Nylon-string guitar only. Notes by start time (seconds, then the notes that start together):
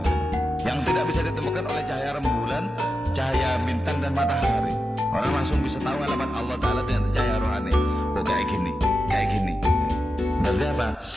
0.04 D#3 C#4 F#4 A#4
0.87 C4 F#4 A#4
1.15 G#3
1.42 C4 F#4 A#4
1.69 C4 F#4 A#4
2.24 A#3 D4 A4 C5
2.79 D4 C5
3.33 F3 D4 A4 C5
3.87 D4 A4 C5
4.42 A3 C4 G4 B4
5.25 F#3 C4 D#4
5.53 D3
5.80 F#3 C4 D#4
6.07 F#3 C4 D#4
6.63 G3 B3 F#4 A4
7.17 B3 F#4 A4
7.71 D3 B3 F#4 A4
8.27 B3 F#4 A4
8.82 G3 B3 F#4 A4
9.64 B3 F#4 A4
9.91 D3
10.18 B3 F#4 A4
10.45 B3 F#4 A4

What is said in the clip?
itu loh. Yang tidak bisa ditemukan oleh cahaya rembulan cahaya bintang dan matahari. Orang langsung bisa tahu alamat Allah Ta'ala dengan cahaya rohani. Oh kayak gini kayak gini. Ya. Berarti apa?